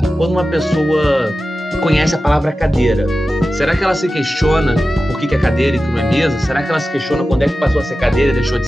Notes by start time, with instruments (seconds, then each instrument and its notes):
0.02 fingered electric bass D#2, fm electric piano F#3 D#4 F4 C#5, kick, closed hi-hat
0.25 closed hi-hat
0.38 muted trumpet A#4, closed hi-hat
0.57 fm electric piano F#3 D#4 F4 D#5, closed hi-hat
0.62 muted trumpet C#5
0.72 muted trumpet D#5, snare
0.93 closed hi-hat
1.03 kick, closed hi-hat
1.27 closed hi-hat
1.39 muted trumpet F5, closed hi-hat
1.58 closed hi-hat
1.71 fm electric piano F#3 D#4 F4 C#5, muted fingered electric bass stroke, closed hi-hat
1.91 fingered electric bass A#1, kick, closed hi-hat
2.07 snare
2.27 fingered electric bass C#2, kick, closed hi-hat
2.41 closed hi-hat
2.60 fingered electric bass F1, closed hi-hat
2.73 fingered electric bass F#1, fm electric piano G#3 D#4 F#4 A#4, kick, closed hi-hat
2.95 closed hi-hat
3.07 muted trumpet C#5, closed hi-hat
3.28 fm electric piano G#3 D#4 F#4 A#4, muted trumpet D#5, closed hi-hat
3.41 muted trumpet F5, snare
3.62 closed hi-hat
3.73 kick, snare, closed hi-hat
3.96 closed hi-hat
4.03 muted trumpet F5
4.08 muted trumpet F#5, closed hi-hat
4.28 closed hi-hat
4.41 fingered electric bass F1, fm electric piano G#3 D#4 F#4 G#4, kick, closed hi-hat
4.61 closed hi-hat
4.75 fingered electric bass E1, fm electric piano G3 E4 F#4 D5, muted trumpet E5, snare
4.96 fingered electric bass G1, kick, closed hi-hat
5.10 closed hi-hat
5.29 fingered electric bass D2, muted trumpet D5, closed hi-hat
5.42 fingered electric bass D#2, fm electric piano F#3 D#4 F4 C#5, muted trumpet A#4, kick, closed hi-hat
5.64 closed hi-hat
5.77 muted trumpet G#4, closed hi-hat
5.97 fm electric piano F#3 D#4 C#5 F5, closed hi-hat
6.11 snare
6.31 closed hi-hat
6.42 muted trumpet F#4, kick, snare, closed hi-hat
6.65 closed hi-hat
6.78 closed hi-hat
6.98 closed hi-hat
7.10 fm electric piano F3 D#4 F4 A#4, muted fingered electric bass stroke, closed hi-hat
7.18 fm electric piano F#3
7.31 fingered electric bass A#1, kick, closed hi-hat
7.45 muted trumpet D#5, snare
7.66 fingered electric bass C#2, kick, closed hi-hat
7.80 closed hi-hat
7.99 fingered electric bass F1, muted trumpet C#5, closed hi-hat
8.12 fingered electric bass F#1, fm electric piano G#3 D#4 F#4 A#4, muted trumpet A#4, kick, closed hi-hat
8.34 closed hi-hat
8.47 muted trumpet D#5, closed hi-hat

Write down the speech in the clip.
Quando uma pessoa conhece a palavra cadeira, será que ela se questiona por que, que é cadeira e que não é mesa? Será que ela se questiona quando é que passou a ser cadeira e deixou de